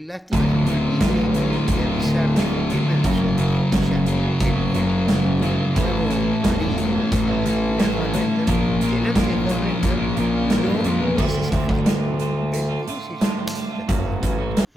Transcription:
0.32 picked electric bass D1, clean electric guitar D2 A2 D3 A3 F4, kick, closed hi-hat
0.66 distorted electric guitar D2, clean electric guitar A2 D3 A3 F4, closed hi-hat
1.00 picked electric bass A1, clean electric guitar D2 A2 D3 A3 F4, kick, snare, closed hi-hat
1.34 distorted electric guitar D2 A2 D3, muted clean electric guitar stroke, closed hi-hat
1.51 clean electric guitar D3 A3 F4, snare
1.68 picked electric bass D1, distorted electric guitar D2 A2 D3, kick, closed hi-hat
1.85 clean electric guitar D3 A3 F4
2.02 distorted electric guitar D2, clean electric guitar A2 D3 A3 F4, closed hi-hat
2.36 clean electric guitar D2 A2 D3 A3 F4, snare, closed hi-hat
2.53 clean electric guitar D3 A3 F4
2.70 distorted electric guitar D2, clean electric guitar A2 D3 A3 F4, closed hi-hat
2.87 clean electric guitar D3 A3 F4
3.04 picked electric bass F#1, clean electric guitar F#2 C#3 F#3 A3 C#4 F#4, kick, closed hi-hat
3.38 distorted electric guitar F#2 C#3, clean electric guitar F#3 A3 C#4 F#4, closed hi-hat
3.72 picked electric bass F#1, clean electric guitar F#2 C#3 F#3 A3 C#4 F#4, kick, snare, closed hi-hat
4.06 distorted electric guitar F#2 C#3 F#3, muted clean electric guitar stroke, closed hi-hat
4.23 clean electric guitar F#3 A3 C#4 F#4
4.40 picked electric bass F#1, distorted electric guitar F#2 C#3 F#3, kick, closed hi-hat
4.56 clean electric guitar F#3 A3 C#4 F#4
4.73 picked electric bass F#1, distorted electric guitar F#2 C#3, clean electric guitar F#3 A3 C#4 F#4, closed hi-hat
5.07 clean electric guitar F#2 C#3 F#3 A3 C#4 F#4, snare, closed hi-hat
5.24 clean electric guitar F#3 A3 C#4 F#4
5.41 distorted electric guitar F#2 C#3, clean electric guitar F#3 A3 C#4 F#4, closed hi-hat
5.58 clean electric guitar F#3 A3 C#4 F#4
5.74 picked electric bass A1, clean electric guitar A2 E3 A3 C#4 E4 A4, kick, closed hi-hat
6.09 distorted electric guitar A2 E3, clean electric guitar A3 C#4 E4 A4, closed hi-hat
6.42 picked electric bass E1, clean electric guitar A2 E3 A3 C#4 E4 A4, kick, snare, closed hi-hat
6.78 distorted electric guitar A2 E3 A3, muted clean electric guitar stroke, closed hi-hat
6.94 clean electric guitar A3 C#4 E4 A4
7.12 picked electric bass A1, distorted electric guitar A2 E3 A3, kick, closed hi-hat
7.28 clean electric guitar A3 C#4 E4 A4
7.44 distorted electric guitar A2 E3, clean electric guitar A3 C#4 E4 A4, closed hi-hat
7.78 clean electric guitar A2 E3 A3 C#4 E4 A4, snare, closed hi-hat
7.96 clean electric guitar A3 C#4 E4 A4
8.13 distorted electric guitar A2 E3, clean electric guitar A3 C#4 E4 A4, closed hi-hat
8.29 clean electric guitar A3 C#4 E4 A4
8.46 picked electric bass A#1, clean electric guitar A#2 F3 A#3 C#4 F4 A#4, kick, closed hi-hat
8.80 distorted electric guitar A#2 F3, clean electric guitar A#3 C#4 F4 A#4, closed hi-hat
9.14 picked electric bass A#1, clean electric guitar A#2 F3 A#3 C#4 F4 A#4, kick, snare, closed hi-hat
9.49 distorted electric guitar A#2 F3 A#3, muted clean electric guitar stroke, closed hi-hat
9.65 clean electric guitar A#3 C#4 F4 A#4
9.83 picked electric bass A#1, distorted electric guitar A#2 F3 A#3, kick, closed hi-hat
9.99 clean electric guitar A#3 C#4 F4 A#4
10.15 picked electric bass A#1, distorted electric guitar A#2 F3, clean electric guitar A#3 C#4 F4 A#4, closed hi-hat
10.50 clean electric guitar A#2 F3 A#3 C#4 F4 A#4, snare, closed hi-hat
10.66 picked electric bass G2, clean electric guitar A#3 C#4 F4 A#4
10.84 picked electric bass F2, distorted electric guitar A#2 F3, clean electric guitar A#3 C#4 F4 A#4, closed hi-hat
11.01 picked electric bass E2, clean electric guitar A#3 C#4 F4 A#4
11.17 clean electric guitar D2 A2 D3 A3 F4, picked electric bass D2, kick, crash
11.51 picked electric bass D2, clean electric guitar A2 D3 A3 F4, kick, closed hi-hat
11.68 picked electric bass D2, clean electric guitar D3 A3 F4, kick
11.85 clean electric guitar D2 A2 D3 A3 F4, snare, closed hi-hat
12.19 clean electric guitar A2 D3 A3 F4, closed hi-hat
12.36 clean electric guitar D3 A3 F4
12.54 closed hi-hat
12.69 clean electric guitar D3 A3 F4
12.87 clean electric guitar A2 D3 A3 F4, closed hi-hat
13.20 clean electric guitar D2 A2 D3 A3 F4, snare, closed hi-hat
13.36 clean electric guitar D3 A3 F4
13.53 clean electric guitar A2 D3 A3 F4, closed hi-hat
13.71 clean electric guitar D3 A3 F4
13.87 picked electric bass F#1, clean electric guitar F#2 C#3 F#3 A3 C#4 F#4, kick, closed hi-hat
14.22 picked electric bass A1, clean electric guitar F#3 A3 C#4 F#4, kick, closed hi-hat
14.38 clean electric guitar F#3 A3 C#4 F#4
14.55 clean electric guitar F#2 C#3 F#3 A3 C#4 F#4, snare, closed hi-hat

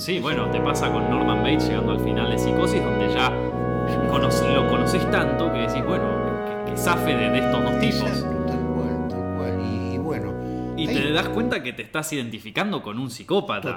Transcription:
Already playing: trumpet section D#5
0.30 tuba B1, trombone D#3, euphonium D#4, flugelhorn B4, trumpet section F#5
0.72 flugelhorn G#4
1.15 trombone B3
1.55 trombone A#3, flugelhorn A#4
1.94 trombone G#3, euphonium D#4, flugelhorn B4, trumpet section F#5
2.36 trombone F#3
2.75 trombone G#3
3.14 trombone F#3
3.52 tuba B1, trombone E3, euphonium A#3, flugelhorn C#5, trumpet section F#5
5.08 trombone F#3, flugelhorn D#5
5.46 flugelhorn E5
5.83 trombone G#3, euphonium A#3, flugelhorn C#5, trumpet section F#5
6.63 tuba B1, euphonium B3, flugelhorn D#5, trumpet section F#5
7.43 tuba C#2
8.22 tuba D#2, trombone F#3, euphonium B3, flugelhorn C#5, trumpet section F#5
8.65 flugelhorn B4
9.10 tuba F#2, trombone A#3, euphonium A#3, flugelhorn D#5, trumpet section F#5
9.55 flugelhorn C#5
10.02 tuba B1, trombone B3, euphonium D#4, flugelhorn B4, trumpet section F#5

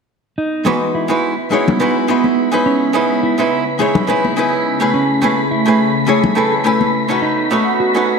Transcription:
0.37 analog synth pad B3, clean electric guitar D#4, synth texture B5
0.65 hollow-body jazz guitar E3 G#3 D#4 F#4 B4, high conga
0.95 clean electric guitar E4
1.08 hollow-body jazz guitar G#3 D#4 E4 F#4 B4
1.51 hollow-body jazz guitar G#3 D#4 E4 F#4 C#5, clean electric guitar G#4
1.68 high conga, low conga
1.80 hollow-body jazz guitar G#3 D#4 E4 F#4 B4, clean electric guitar B4
2.08 hollow-body jazz guitar G#3 D#4 E4 F#4 B4
2.24 high conga
2.52 hollow-body jazz guitar G#3 C#4 D#4 E4 B4
2.66 analog synth pad C#3, clean electric guitar C#4
2.93 hollow-body jazz guitar G#3 C#4 D#4 E4 B4
3.23 clean electric guitar E4
3.38 hollow-body jazz guitar G#3 C#4 D#4 E4 B4
3.79 hollow-body jazz guitar G#3 C#4 D#4 E4 C#5, clean electric guitar G#4
3.95 low conga
4.07 hollow-body jazz guitar G#3 C#4 D#4 E4 B4, clean electric guitar B4
4.25 high conga
4.37 hollow-body jazz guitar G#3 C#4 D#4 E4 B4
4.80 hollow-body jazz guitar A3 C#4 E4 G#4 B4
4.94 analog synth pad A3, clean electric guitar C#4
5.22 hollow-body jazz guitar A3 C#4 E4 G#4 B4, high conga
5.51 clean electric guitar E4
5.66 hollow-body jazz guitar A3 C#4 E4 G#4 B4
6.07 hollow-body jazz guitar A3 C#4 E4 G#4 C#5, clean electric guitar G#4
6.24 high conga, low conga
6.35 hollow-body jazz guitar A3 C#4 E4 G#4 B4, clean electric guitar A4
6.64 hollow-body jazz guitar A3 C#4 E4 B4 G#5
6.81 high conga
7.08 hollow-body jazz guitar A3 C#4 D#4 F#4 B4
7.22 analog synth pad B3 F#4, clean electric guitar D#4
7.51 hollow-body jazz guitar A3 C#4 D#4 F#4 B4
7.80 clean electric guitar F#4
7.95 hollow-body jazz guitar A3 C#4 D#4 F#4 B4

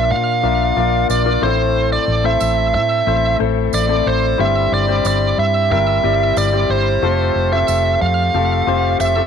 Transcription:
Already playing: fingered electric bass A#1, grand piano A#2 A#3 D4 F4 A#4 D5, lead electric guitar E5
0.11 fingered electric bass A#2, lead electric guitar F5
0.43 fingered electric bass A#1, grand piano A#3 D4 F4 A#4 E5
0.76 fingered electric bass A#1, grand piano A#3 D4 F4 A#4 D5
1.09 fingered electric bass A#1, lead electric guitar D5, tambourine
1.25 grand piano A#3 D4 F4 A#4 D5
1.41 fingered electric bass A1, grand piano A2 A3 C4 E4 A4 C5, lead electric guitar C5
1.93 lead electric guitar D5
2.08 fingered electric bass A1
2.24 grand piano A3 C4 E4 A4 C5, lead electric guitar E5
2.40 fingered electric bass A1, tambourine
2.74 fingered electric bass A2, lead electric guitar E5
3.06 fingered electric bass A1, grand piano A3 C4 E4 A4 C5
3.39 fingered electric bass A1, grand piano A3 C4 E4 A4 C5
3.73 fingered electric bass A1, lead electric guitar D5, tambourine
3.88 grand piano A3 C4 E4 A4 D5
4.06 fingered electric bass A1, lead electric guitar C5
4.38 fingered electric bass G1, grand piano G2 G3 C4 E4 G4 C5, lead electric guitar E5
4.72 fingered electric bass G1, lead electric guitar D5
4.87 grand piano G3 C4 E4 G4 C5
5.05 fingered electric bass G1, lead electric guitar D5, tambourine
5.38 fingered electric bass G2, lead electric guitar E5
5.70 fingered electric bass G1, grand piano G3 C4 E4 G4 A#4, lead electric guitar E5
6.03 fingered electric bass G1, grand piano G3 C4 E4 G4 D5
6.37 fingered electric bass G1, lead electric guitar D5, tambourine
6.52 grand piano G3 C4 E4 G4 D5
6.69 fingered electric bass G1, lead electric guitar C5
7.02 fingered electric bass F1, grand piano A3 C4 F4 G4 A4
7.35 fingered electric bass F1
7.51 grand piano A3 C4 F4 G4 C5, lead electric guitar E5
7.68 fingered electric bass F1, tambourine
8.01 fingered electric bass F2, lead electric guitar F5
8.34 fingered electric bass F1, grand piano A3 C4 F4 G4 A4
8.67 fingered electric bass F1, grand piano A3 C4 F4 G4 C5
9.00 fingered electric bass F1, lead electric guitar E5, tambourine
9.16 grand piano A3 C4 F4 G4 A4

